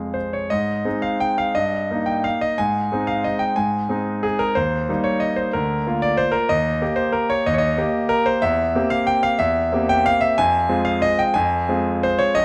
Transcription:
grand piano
Already playing: F2 C3 G#3 F5
0.14 C5
0.33 C#5
0.50 G#2 D#5
0.85 G#3 C4 D#4
1.02 F5
1.20 G5
1.38 F5
1.55 G2 D#5
1.91 A#3 D#4
2.06 G5
2.24 F5
2.41 D#5
2.58 G#2 G#5
2.92 G#3 C4 D#4
3.07 F5
3.24 D#5
3.39 G5
3.56 G#2 G#5
3.89 G#3 C4 D#4
4.23 G#4
4.39 A#4
4.55 D#2 C5
4.89 G3 A#3 D#4
5.04 C#5
5.20 D#5
5.36 C5
5.53 D2 A#4
5.87 A#3 F4
6.02 D5
6.17 C5
6.32 A#4
6.49 D#2 D#5
6.81 A#3 G4
6.96 C5
7.12 A#4
7.30 C#5
7.46 D#2 D#5
7.54 C#5
7.58 D#5
7.78 A#3 G4
8.09 A#4
8.26 C5
8.42 E2 E5
8.75 A#3 C4 G4
8.90 F5
9.07 G5
9.23 F5
9.39 E2 E5
9.72 A#3 C4 G4
9.89 G5
10.06 F5
10.21 E5
10.38 F2 G#5
10.69 G#3 C4 F4
10.85 F5
11.02 D#5
11.19 G5
11.34 F2 G#5
11.69 G#3 C4 F4
12.03 C5
12.19 C#5
12.35 A#1 D#5

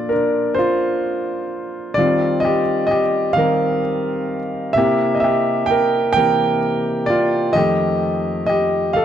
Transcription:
grand piano
Already playing: A#2 D4 F4 A4 D5
0.09 D4 A#4
0.55 C5
0.59 F4
1.94 D#3 G3 D5
1.98 C4 F4
2.40 D#5
2.45 G4
2.87 D#5
2.91 G4
3.33 D#3 G3 F5
3.37 C4 A#4
4.73 C3 E4 E5
4.77 A#3 G4
5.15 D#5
5.20 E5
5.24 G4
5.66 G5
5.71 A#4
6.13 C3 E3 A#3 G5
6.17 A#4
7.06 F4 D5
7.53 F2 D#3 A3 G4 D#5
8.46 G4 D#5
8.93 A4 F5

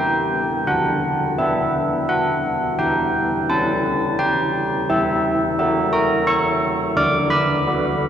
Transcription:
church bells
Already playing: B3 G4 G5
0.67 D3 F#5
1.38 B3 B4 E5
2.09 F#5
2.79 E3 G5
3.49 C#4 B4 A5
4.19 G5
4.89 E3 E5
5.59 F#4 A#4 E5
5.93 A#5
6.27 C#6
6.96 D3 D6
7.30 B5
7.67 F#4 B4

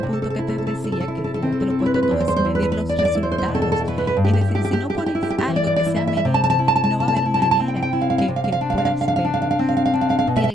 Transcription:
nylon-string guitar
0.03 C3
0.13 A4
0.22 A4
0.30 A4
0.39 E4
0.48 A4
0.58 A4
0.67 A4
0.84 A4
0.92 A4
1.00 A4
1.08 E4
1.17 A4
1.24 A4
1.34 A4
1.42 C4
1.52 A4
1.61 A4
1.70 A4
1.80 E4
1.86 B4
1.94 B4
2.03 B4
2.11 E2
2.20 C5
2.28 C5
2.36 C5
2.45 E4
2.55 B4
2.63 B4
2.72 B4
2.89 D5
2.99 D5
3.05 D5
3.15 E4
3.23 C5
3.32 C5
3.38 C5
3.48 B2
3.55 A4
3.62 A4
3.72 A4
3.81 E4
3.88 B4
3.98 B4
4.07 B4
4.17 G2
4.25 G4
4.33 G4
4.41 G4
4.48 E4
4.55 G4
4.65 G4
4.73 G4
4.90 G4
4.98 G4
5.06 G4
5.15 E4
5.23 G4
5.30 G4
5.38 G4
5.48 E3
5.56 D5
5.67 D5
5.76 D5
5.86 E4
5.96 E5
6.07 E5
6.17 E5
6.25 C3
6.34 A5
6.44 A5
6.50 A5
6.59 E4
6.68 A5
6.76 A5
6.84 A5
7.00 A5
7.08 A5
7.16 A5
7.26 E4
7.34 A5
7.42 A5
7.51 A5
7.60 C4
7.68 G5
7.76 G5
7.82 G5
7.93 E4
8.01 F5
8.10 F5
8.18 F5
8.28 C3
8.36 F5
8.44 F5
8.52 F5
8.61 D4
8.70 F5
8.78 F5
8.85 F5
9.01 F5
9.08 F5
9.16 F5
9.25 D4
9.34 F5
9.42 F5
9.51 F5
9.59 C4
9.69 F5
9.77 F5
9.86 F5
9.94 D4
10.01 F5
10.10 F5
10.19 F5
10.27 B2
10.36 E5
10.44 E5

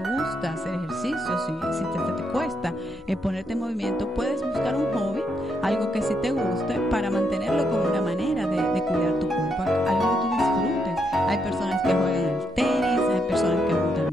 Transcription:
grand piano
0.05 F#5 F#6
0.17 C#2 E5 C#6 E6
0.55 F#3 C#4 E4
0.89 B2 D#5 D#6
1.12 F#5 F#6
1.25 F#3 B3 F#4 D#5 B5 D#6
1.61 E2 G#3 B3 E4 E5 E6
1.84 B4 B5
1.98 F#2 F#3 A#3 E4 D#5 D#6
2.21 C#5 C#6
2.35 B2 B4 F#5 B5
2.70 F#3 B3 D#4
3.08 F#2
3.46 F#3 B3 D#4
3.83 B1 B2 D#4 F#4 B4
4.20 F#3 B3 D#4 C#5
4.42 D#5
4.54 C#2 C#3 A#4 C#5 E5
4.79 C#5
4.92 F#3 A#3 C#4 D#5
5.14 G#4 A#4 C#5
5.27 F#1 F#2
5.49 D#5
5.66 G#3 A#3 C#4 A#4 C#5 E5
5.95 D#5
6.00 C#2 C#3 G#4 A#4 C#5
6.37 A#1 A#2 A#4 C#5 F#5
6.60 D#5
6.74 B1 B2 D#4 F#4 B4
7.12 F#3 B3 D#4 C#5
7.33 D#5
7.47 E1 E2 G#4 B4 E5
7.71 C#5
7.84 G#3 B3 D#4 G#4 B4 D#5
8.05 C#5
8.19 D#2 D#3
8.43 D#5
8.57 F#3 B3 D#4 B4 D#5 F#5
8.87 E5
8.94 D#2 D#3 F#4 B4 D#5
9.30 F#3 B3 D#4 G#5
9.51 F#5
9.65 F#1 F#2 A#4 C#5 E5
9.86 A#5
10.00 F#3 A#3 E4 F#5 A#5 C#6
10.32 A5
10.38 C#2 C#3 E5 F#5 A#5
10.74 F#3 C#4 E4
10.97 G#5
11.12 F#1 F#2 E5 F#5 A#5
11.50 F#3 C#4 E4
11.71 F#5
11.84 C#2 C#3 A#4 C#5 E5
12.22 F#3 C#4 E4
12.60 B1 B2 F#4 B4 D#5
12.82 F#5
12.96 F#3 B3 D#4 F#4 B4 D#5
13.32 E1 E2 E3 G#3 B3 G#4 B4 E5
13.57 B4
13.71 F#1 F#2 E3 F#3 A#3 F#4 A#4 D#5
13.95 C#5
14.05 B1

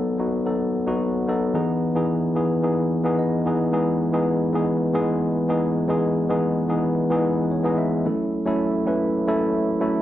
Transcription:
tine electric piano
Already playing: F#3 B3 D#4 A4
0.18 F#3 B3 D#4 F#4
0.46 F#3 B3 D#4 A4
0.87 F#3 B3 D#4 F#4
1.28 F#3 B3 D#4 A4
1.54 E3 B3 D#4 G#4
1.95 E3 B3 D#4 G#4
2.35 E3 B3 D#4 G#4
2.63 E3 B3 D#4 G#4
3.04 E3 B3 D#4 G#4
3.19 D#5
3.46 E3 B3 D#4 G#4 B4
3.72 E3 G#3 B3 D#4 G#4
4.12 E3 G#3 B3 D#4 G#4
4.53 E3 G#3 B3 D#4 G#4
4.93 E3 G#3 B3 D#4 G#4
5.48 E3 G#3 B3 D#4 G#4
5.88 E3 G#3 B3 D#4 G#4
6.29 E3 G#3 B3 D#4 G#4
6.68 E3 G#3 B3 D#4 G#4
7.10 E3 G#3 B3 D#4 G#4
7.24 B4
7.51 C#5
7.64 E3 G#3 B3 D#4 G#4 D#5
7.78 E5
8.05 F#3 A3 C#4 E4 A4
8.46 F#3 A3 C#4 E4 A4
8.86 F#3 A3 C#4 E4 B4
9.27 F#3 A3 C#4 E4 A4
9.80 F#3 A3 C#4 E4 A4

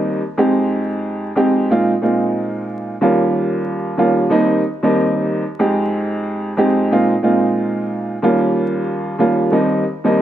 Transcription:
upright piano
Already playing: D#2 G3 A#3 C4 D#4
0.38 F2 G#3 C4 D#4 G4
1.36 F2 G#3 C4 D#4 G4
1.70 A#2 G#3 C4 D#4 F4
2.02 A#2 G#3 C4 D#4 F4
3.01 D#2 G3 A#3 C#4 F4
3.97 D#2 G3 A#3 C#4 F4
4.30 D#2 G3 A#3 C4 D#4
4.83 D#2 G3 A#3 C4 D#4
5.59 F2 G#3 C4 D#4 G4
6.57 F2 G#3 C4 D#4 G4
6.92 A#2 G#3 C4 D#4 F4
7.23 A#2 G#3 C4 D#4 F4
8.22 D#2 G3 A#3 C#4 F4
9.19 D#2 G3 A#3 C#4 F4
9.51 D#2 G3 A#3 C4 D#4
10.04 D#2 G3 A#3 C4 D#4

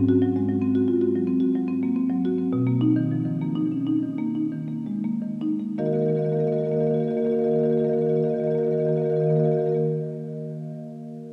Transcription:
marimba
Already playing: G#2 C4
0.08 F#4
0.22 F#3
0.36 G#3
0.48 F#3
0.62 C4
0.75 F#4
0.88 F4
1.01 F#4
1.15 F#3
1.27 C4
1.40 F#4
1.55 F#3
1.68 C4
1.83 A#3
1.96 C4
2.10 F#3
2.25 F#4
2.38 C4
2.53 B2
2.67 A#3
2.81 D#4
2.96 D#3
3.11 F3
3.25 D#3
3.41 A#3
3.55 D#4
3.72 C#4
3.87 D#4
4.02 D#3
4.18 A#3
4.35 D#4
4.52 D#3
4.68 A#3
4.86 G#3
5.04 A#3
5.22 D#3
5.41 D#4
5.59 A#3
5.78 D#3 A#3 F#4 A#4 D#5 F5
5.85 D#3 A#3 F#4 A#4 D#5 F5
5.91 A#3 F#4 D#5 F5
5.95 D#3 A#4 D#5 F5
6.01 A#3 F#4 A#4
6.06 D#3 A#3 F#4 A#4 D#5 F5
6.13 D#3 F#4 A#4 D#5 F5
6.17 A#3 D#5 F5
6.23 D#3 A#3 F#4 A#4 D#5 F5
6.29 A#3 F#4 A#4 F5
6.33 D#3 F#4 D#5
6.39 A#3 A#4 D#5 F5
6.44 D#3 F#4 A#4 D#5 F5
6.48 A#3
6.52 D#3 A#3 F#4 A#4 D#5 F5
6.59 D#3 F#4 A#4 D#5 F5
6.64 A#3 F#4 A#4 F5
6.69 D#3 A#3 D#5 F5
6.73 F#4 A#4 D#5
6.79 D#3 A#3 F#4 A#4 D#5 F5
6.86 A#3 F#4 A#4 D#5 F5
6.91 D#3 A#3 F#4 F5
6.96 D#3 F#4 A#4 D#5 F5
7.02 A#3 A#4 D#5
7.07 D#3 A#3 F#4 F5
7.11 A#4 D#5 F5
7.15 D#3 A#3 F#4 A#4 D#5
7.20 F#4 F5
7.24 D#3 A#3 A#4 D#5 F5
7.30 A#3 F#4 D#5 F5
7.34 D#3 F#4 A#4
7.38 A#3 A#4 D#5 F5
7.44 D#3 A#3 F#4 D#5 F5
7.48 F#4 A#4 D#5
7.52 D#3 A#3 A#4 F5
7.58 A#3 F#4 D#5 F5
7.63 D#3 F#4 A#4 D#5 F5
7.70 D#3 A#3 F#4 A#4 D#5 F5
7.77 D#3 A#3 F#4 A#4 D#5 F5
7.84 A#3 F#4 A#4 D#5 F5
7.89 D#3 A#3 A#4 F5
7.93 F#4 D#5
7.98 D#3 A#3 F#4 A#4 D#5 F5
8.05 D#3 A#4 D#5 F5
8.09 A#3 F#4 A#4 F5
8.15 D#3 A#3 F#4 D#5 F5
8.20 D#3 F#4 A#4 D#5
8.25 A#3 A#4 F5
8.30 A#3 F#4 D#5 F5
8.34 D#3 A#4 D#5
8.38 D#3 A#3 F#4 F5
8.44 A#3 F#4 A#4 D#5 F5
8.50 D#3 F#4 A#4 D#5 F5
8.55 A#3 F#4 A#4 D#5 F5
8.60 D#3 A#3
8.64 D#3 F#4 A#4 D#5 F5
8.71 A#3 F#4 A#4 D#5 F5
8.78 D#3 A#3 A#4 D#5 F5
8.82 F#4 D#5 F5
8.87 D#3 A#3 F#4 A#4 F5
8.93 D#3 A#4 D#5
8.97 A#3 F#4 D#5 F5
9.02 D#3 A#3 F#4 A#4 F5
9.06 F#4 A#4 D#5 F5
9.12 D#3 A#3 F#4 D#5
9.16 A#4 D#5 F5
9.21 D#3 A#3 F#4 A#4 F5
9.27 D#3 A#3 F#4 A#4 D#5
9.31 D#5 F5
9.36 D#3 A#3 F#4 A#4 D#5 F5
9.43 A#3 F#4 A#4 D#5 F5
9.48 D#3 A#3 A#4 F5
9.53 F#4 D#5 F5
9.57 D#3 A#3 F#4 A#4
9.62 D#3 D#5 F5
9.66 A#3 F#4 A#4 D#5
9.71 A#3 F#4 A#4 F5
9.76 D#3 D#5

